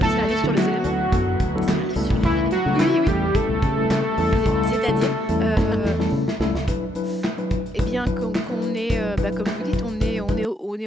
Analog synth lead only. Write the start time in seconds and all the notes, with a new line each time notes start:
0.02 A4
0.30 A4
0.58 F#4
2.25 E4
2.52 F#4
2.80 E4
3.08 G4
3.35 A4